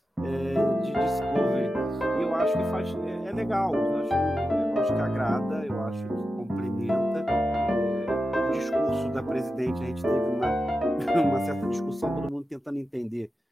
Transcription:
0.17 0.52 F2 medium
0.56 0.84 F3 soft
0.56 0.84 G3 soft
0.56 0.85 A3 soft
0.56 0.85 E4 soft
0.56 1.32 G4 medium
0.56 0.95 A4 soft
0.56 0.97 E5 medium
0.95 1.30 C2 medium
0.95 1.35 A4 medium
0.95 1.71 C5 medium
0.95 1.20 F5 medium
1.22 1.36 F5 medium
1.35 1.63 F3 soft
1.35 1.64 G3 soft
1.35 1.63 A3 soft
1.35 1.64 E4 soft
1.35 1.73 G4 medium
1.35 1.73 A4 medium
1.35 1.76 D5 medium
1.75 2.09 C2 medium
1.75 2.01 D#4 soft
1.75 2.01 G4 soft
1.75 1.81 C5 medium
2.01 2.15 D#4 soft
2.01 2.51 G4 medium
2.01 2.41 C5 medium
2.15 2.43 A#3 soft
2.15 2.43 C4 soft
2.15 2.43 D#4 soft
2.40 3.16 A4 soft
2.40 3.16 C5 soft
2.40 2.77 D#5 medium
2.54 2.88 F2 medium
2.54 2.88 A3 medium
2.94 3.21 F3 soft
2.94 3.21 A3 soft
2.94 3.21 D#4 soft
3.32 3.66 A#1 medium
3.73 4.00 A3 soft
3.73 4.00 A#3 soft
3.73 4.00 D4 soft
3.73 4.47 F4 soft
3.73 4.47 A4 soft
3.73 4.09 D5 medium
4.11 4.45 F1 medium
4.11 4.86 D5 medium
4.11 4.35 G5 medium
4.37 4.42 F5 medium
4.49 4.77 A3 soft
4.49 4.77 A#3 soft
4.49 4.78 D4 soft
4.49 4.74 E5 medium
4.76 5.52 G4 soft
4.76 5.52 C5 soft
4.76 5.25 D#5 medium
4.89 5.23 A1 medium
4.89 5.23 A2 medium
5.29 5.57 G3 soft
5.29 5.57 A3 soft
5.29 5.57 C4 medium
5.69 6.04 G#2 medium
6.09 6.37 F#3 soft
6.09 6.37 G#3 soft
6.09 6.37 A#3 soft
6.09 6.38 C4 soft
6.50 6.84 G2 medium
6.89 7.17 G3 soft
6.89 7.17 A#3 soft
6.89 7.18 F4 soft
6.89 7.27 A#4 medium
6.89 7.30 E5 medium
7.28 7.64 D2 medium
7.28 7.69 A#4 medium
7.28 7.67 D5 medium
7.28 7.53 F5 medium
7.54 7.67 F5 medium
7.68 7.96 G3 soft
7.68 7.96 A#3 soft
7.68 7.97 F4 soft
7.68 8.06 A#4 medium
7.68 8.05 D5 medium
8.08 8.42 C2 soft
8.08 8.33 E4 medium
8.08 8.34 G4 soft
8.08 8.32 C5 medium
8.33 8.47 E4 medium
8.33 8.73 G4 medium
8.33 8.74 C5 medium
8.48 8.75 A#3 soft
8.48 8.75 C4 soft
8.48 8.76 E4 soft
8.72 9.49 G4 medium
8.72 9.49 A#4 medium
8.72 9.09 E5 medium
8.88 9.21 G1 medium
9.27 9.54 A#3 soft
9.27 9.54 C4 soft
9.27 9.54 E4 soft
9.66 10.00 F2 medium
10.04 10.32 A3 soft
10.04 10.32 E4 soft
10.04 10.32 F4 soft
10.04 10.32 G4 soft
10.04 10.41 A4 soft
10.04 10.41 D5 medium
10.42 10.77 D2 medium
10.42 11.08 A#4 medium
10.42 11.19 C5 medium
10.42 10.67 F#5 medium
10.68 10.73 F5 medium
10.81 11.11 A#3 soft
10.81 11.11 C4 soft
10.81 11.11 D4 soft
10.81 11.11 F#4 soft
10.81 10.87 D#5 medium
11.08 11.85 A#4 medium
11.08 11.85 D5 medium
11.08 11.57 F5 medium
11.24 11.57 G2 medium
11.62 11.90 G3 soft
11.62 11.90 A#3 soft
11.62 11.90 F4 soft
12.02 12.29 C2 medium
12.02 12.29 E3 medium

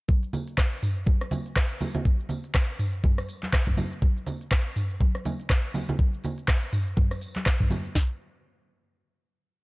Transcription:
0.08 kick loud
0.08 closed hi-hat medium
0.08 high conga medium
0.08 shaker medium
0.23 closed hi-hat soft
0.23 shaker soft
0.33 open hi-hat medium
0.33 low conga medium
0.33 shaker medium
0.48 closed hi-hat soft
0.48 shaker soft
0.58 kick loud
0.58 cross-stick loud
0.58 clap medium
0.58 closed hi-hat medium
0.58 shaker medium
0.73 shaker soft
0.83 mid tom medium
0.83 open hi-hat medium
0.83 shaker loud
0.97 closed hi-hat soft
0.97 shaker soft
1.06 kick loud
1.06 closed hi-hat medium
1.06 high conga loud
1.06 shaker medium
1.21 cross-stick medium
1.21 shaker soft
1.31 open hi-hat loud
1.31 high conga medium
1.31 low conga loud
1.31 shaker loud
1.46 closed hi-hat soft
1.46 shaker soft
1.56 kick loud
1.56 cross-stick loud
1.56 clap loud
1.56 closed hi-hat medium
1.56 shaker medium
1.71 closed hi-hat soft
1.71 shaker soft
1.81 open hi-hat medium
1.81 high conga medium
1.81 low conga loud
1.81 shaker loud
1.95 closed hi-hat soft
1.95 low conga loud
1.95 shaker soft
2.05 kick loud
2.05 closed hi-hat medium
2.05 high conga medium
2.05 shaker medium
2.20 closed hi-hat soft
2.20 shaker soft
2.29 open hi-hat medium
2.29 low conga loud
2.29 shaker loud
2.44 closed hi-hat soft
2.44 shaker soft
2.55 kick loud
2.55 cross-stick loud
2.55 clap loud
2.55 closed hi-hat medium
2.55 shaker medium
2.70 shaker soft
2.79 mid tom loud
2.79 open hi-hat medium
2.79 shaker loud
2.93 closed hi-hat soft
2.93 shaker soft
3.04 kick loud
3.04 closed hi-hat medium
3.04 mid tom medium
3.04 high conga loud
3.04 shaker medium
3.18 cross-stick medium
3.18 open hi-hat medium
3.18 shaker soft
3.29 open hi-hat medium
3.29 shaker loud
3.43 clap soft
3.43 closed hi-hat soft
3.43 high conga medium
3.43 shaker soft
3.53 kick loud
3.53 cross-stick loud
3.53 clap loud
3.53 closed hi-hat medium
3.53 shaker medium
3.67 kick medium
3.67 closed hi-hat soft
3.67 mid tom medium
3.67 high conga medium
3.67 shaker soft
3.77 open hi-hat medium
3.77 high conga medium
3.77 low conga loud
3.77 shaker medium
3.92 closed hi-hat soft
3.92 shaker soft
4.02 kick loud
4.02 closed hi-hat medium
4.02 high conga medium
4.02 shaker medium
4.17 closed hi-hat soft
4.17 shaker soft
4.26 open hi-hat medium
4.26 low conga loud
4.26 shaker loud
4.41 closed hi-hat soft
4.41 shaker soft
4.51 kick loud
4.51 cross-stick loud
4.51 clap loud
4.51 closed hi-hat medium
4.51 shaker medium
4.66 shaker soft
4.76 mid tom loud
4.76 open hi-hat medium
4.76 shaker loud
4.90 closed hi-hat soft
4.90 shaker soft
5.00 kick loud
5.00 closed hi-hat medium
5.00 high conga loud
5.00 shaker medium
5.15 cross-stick medium
5.15 shaker soft
5.25 open hi-hat loud
5.25 high conga medium
5.25 low conga loud
5.25 shaker loud
5.40 closed hi-hat soft
5.40 shaker soft
5.50 kick loud
5.50 cross-stick loud
5.50 clap loud
5.50 closed hi-hat medium
5.50 shaker medium
5.64 closed hi-hat soft
5.64 shaker soft
5.74 open hi-hat medium
5.74 high conga medium
5.74 low conga loud
5.74 shaker loud
5.88 closed hi-hat soft
5.88 low conga loud
5.88 shaker soft
5.99 kick loud
5.99 closed hi-hat medium
5.99 high conga medium
5.99 shaker medium
6.13 closed hi-hat soft
6.13 shaker soft
6.24 open hi-hat medium
6.24 low conga loud
6.24 shaker loud
6.38 closed hi-hat soft
6.38 shaker soft
6.48 kick loud
6.48 cross-stick loud
6.48 clap loud
6.48 closed hi-hat medium
6.48 shaker medium
6.63 shaker soft
6.73 mid tom loud
6.73 open hi-hat medium
6.73 shaker loud
6.87 closed hi-hat soft
6.87 shaker soft
6.97 kick loud
6.97 closed hi-hat medium
6.97 mid tom medium
6.97 high conga loud
6.97 shaker medium
7.11 cross-stick medium
7.11 open hi-hat soft
7.11 shaker soft
7.21 open hi-hat medium
7.21 shaker loud
7.36 clap soft
7.36 closed hi-hat soft
7.36 high conga medium
7.36 shaker soft
7.46 kick loud
7.46 cross-stick loud
7.46 clap loud
7.46 closed hi-hat medium
7.46 shaker medium
7.60 kick medium
7.60 closed hi-hat soft
7.60 mid tom medium
7.60 high conga medium
7.60 shaker soft
7.70 open hi-hat medium
7.70 high conga medium
7.70 low conga loud
7.70 shaker loud
7.85 closed hi-hat soft
7.85 shaker soft
7.95 kick loud
7.95 snare loud
7.95 open hi-hat medium

